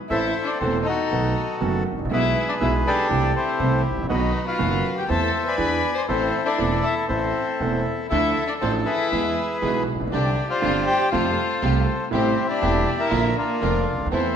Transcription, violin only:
0.09 E4
0.44 D4
0.57 C4
0.82 D#4
2.12 E4
2.49 D4
2.62 E4
2.87 D4
3.37 C4
4.11 D#4
4.48 F4
4.97 G4
5.09 A4
5.46 B4
5.94 C5
6.08 C4
6.45 D4
6.82 E4
7.09 C4
8.10 E4
8.48 D4
8.61 C4
8.86 E4
10.12 D4
10.50 F4
10.88 G4
11.13 F4
12.14 C4
12.51 D4
13.00 E4
13.37 A#3
14.12 C4

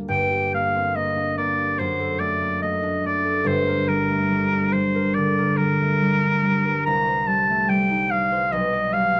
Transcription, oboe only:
0.10 G5
0.54 F5
0.96 D#5
1.38 D5
1.79 C5
2.20 D5
2.62 D#5
3.06 D5
3.47 C5
3.88 A#4
4.72 C5
5.15 D5
5.57 A#4
6.85 A#5
7.27 A5
7.69 G5
8.11 F5
8.52 D#5
8.93 F5

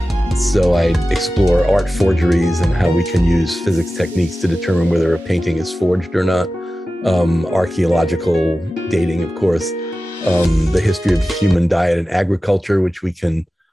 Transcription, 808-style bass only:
0.10 A#1
0.31 F#1
0.73 F#2
0.84 F#1
0.94 F#1
1.37 F#1
2.00 D#2
2.42 F#2
2.53 D#2
2.63 A#2
2.85 D#3
3.16 D#2
10.45 A#1
10.77 A#2
11.08 A#1
11.51 F2

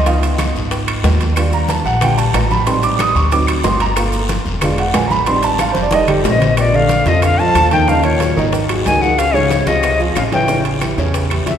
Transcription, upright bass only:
Already playing: C#2
0.55 G#1
1.03 D#2
1.85 A#1
2.33 A1
3.15 D2
3.63 G1
4.45 E1
4.93 A1
5.75 F1
6.24 A#1
7.06 F2
7.55 D#2
8.37 G#1
8.86 C#2
9.67 C#2
10.16 A1
10.97 E2
11.46 D2

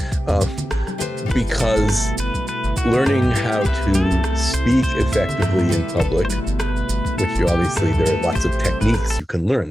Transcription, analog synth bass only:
0.29 E2
0.71 A1
1.30 G1
1.76 G1
2.18 G1
2.64 G1
3.06 G2
3.65 C2
4.11 C2
4.53 C2
5.00 C2
5.42 G2
6.01 G1
6.46 G1
6.89 G1
7.35 G1
7.77 G2
8.35 A1
8.82 A1

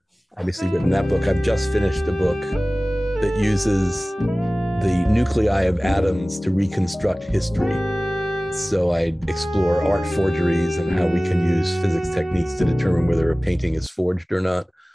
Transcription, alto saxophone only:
0.58 E4
0.84 G4
2.56 B4
3.16 A4
3.43 G4
4.27 F4
7.60 G4
9.28 G#4
10.11 G4
10.95 F#4

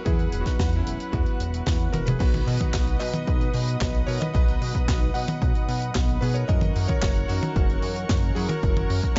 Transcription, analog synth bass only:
0.06 E2
0.33 E1
0.59 E2
0.86 E1
1.13 E2
1.40 E1
1.67 E2
1.93 E1
2.20 B1
2.47 B2
2.74 B1
3.01 B2
3.27 B1
3.54 B2
3.81 B1
4.08 B2
4.35 B1
4.61 B2
4.88 B1
5.15 B2
5.42 B1
5.68 B2
5.95 B1
6.22 B2
6.49 F#1
6.76 F#2
7.02 F#1
7.29 F#2
7.56 F#1
7.83 F#2
8.10 F#1
8.36 F#2
8.63 F#1
8.90 F#2

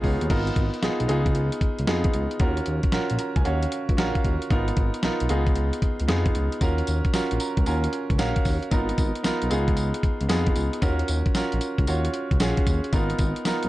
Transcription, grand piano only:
Already playing: B3 D#4 F4 G#4 D#5 F5 G#5 B5
0.04 C#5
0.30 B3 D#4 F4 A#4
0.82 B3 D#4 F4 G#4
1.08 B3 D#4 F4 G#4
1.87 B3 D#4 F4 G#4
2.40 C#4 F4 F#4 A#4
2.92 C#4 F4 F#4 A#4
3.19 A#5
3.36 G#5
3.45 C#4 F#4 C#5 F5 F#5
3.97 C#4 F4 F#4 A#4 F5
4.16 F5
4.50 B3 D#4 F4 A#4
5.03 B3 D#4 F4 A#4
5.29 B3 D#4 F4 G#4
6.08 B3 D#4 F4 G#4
6.61 C#4 F4 F#4 A#4
7.13 C#4 F4 F#4 A#4
7.40 A#5
7.66 C#4 F4 F#4 A#4 G#5
8.18 C#4 F#4 A#4 F5 F#5
8.71 B3 D#4 F4 A#4
9.23 B3 D#4 F4 A#4
9.50 B3 D#4 F4 G#4
10.29 B3 D#4 F4 G#4
10.82 C#4 F4 F#4 A#4
11.35 C#4 F4 F#4 A#4
11.87 C#4 F4 F#4 C#5
12.40 C#4 F4 F#4 G#4
12.92 B3 D#4 F4 A#4
13.45 B3 D#4 F4 A#4

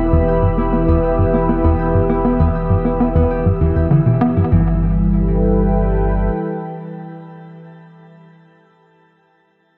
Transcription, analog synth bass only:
Already playing: B3
0.12 E2
0.42 G2
0.58 B3
0.73 B3
0.88 E2
1.18 G2
1.34 B3
1.49 B3
1.64 E2
1.94 G2
2.10 B3
2.25 B3
2.39 E2
2.70 G2
2.85 B3
3.00 B3
3.15 E2
3.45 G2
3.60 E2
3.76 E2
3.91 D3
4.06 B2
4.21 B3
4.37 G2
4.51 G2

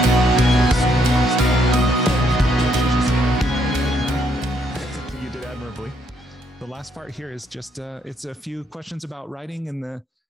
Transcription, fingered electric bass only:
0.05 B1
0.38 B1
0.71 B1
1.40 B1
2.08 B1
2.39 B1
2.74 B1
3.07 B1
3.41 C#2
3.74 C#2
4.08 C#2
4.42 C#2
4.75 C#2
5.09 C#2
5.42 C#2
5.75 C#2
6.09 F#1
6.76 F#1
7.44 B1
7.77 B1
8.10 B1
8.45 B1

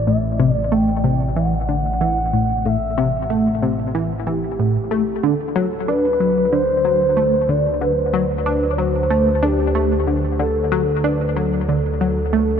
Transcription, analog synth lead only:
0.08 E5
0.54 D5
0.72 G5
1.36 F#5
2.66 E5
4.27 G4
5.23 A4
5.88 B4
6.52 C5
7.49 D5
7.81 B4
8.72 D5
8.78 C5
9.44 G4
10.40 A4
11.04 B4
11.37 A4

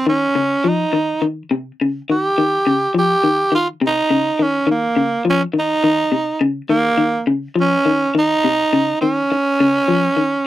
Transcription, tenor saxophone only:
0.09 C#4
0.68 D#4
2.11 G4
2.99 G4
3.55 F4
3.87 D#4
4.42 C#4
4.71 A#3
5.30 C#4
5.59 D#4
6.69 A#3
7.61 C#4
8.19 D#4
9.01 C#4

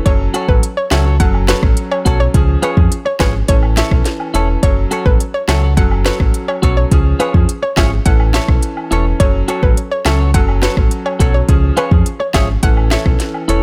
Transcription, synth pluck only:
0.06 C#5
0.49 B4
0.77 C#5
0.91 E5
1.20 F#5
1.49 B4
1.92 C#5
2.20 C#5
2.63 B4
3.06 C#5
3.20 B4
3.48 C#5
3.77 E5
4.63 C#5
5.06 B4
5.34 C#5
5.49 E5
5.77 F#5
6.06 B4
6.48 C#5
6.77 C#5
7.20 B4
7.63 C#5
7.77 E5
8.06 F#5
8.34 E5
9.20 C#5
9.63 B4
9.91 C#5
10.06 E5
10.34 F#5
10.63 B4
11.06 C#5
11.34 C#5
11.77 B4
12.20 C#5
12.34 E5
12.63 F#5
12.91 E5

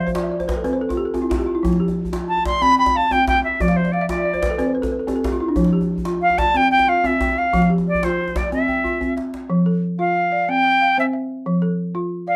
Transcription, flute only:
2.28 A5
2.46 C6
2.62 B5
2.79 B5
2.97 A5
3.12 G5
3.28 G5
3.44 E5
3.61 D5
3.76 C5
3.92 D5
4.09 D5
6.22 F5
6.38 A5
6.57 G5
6.71 G5
6.89 F5
7.06 E5
7.38 F5
7.88 D5
8.04 C5
8.37 D5
8.53 E5
9.99 F5
10.49 G5
11.00 E5
12.28 F5

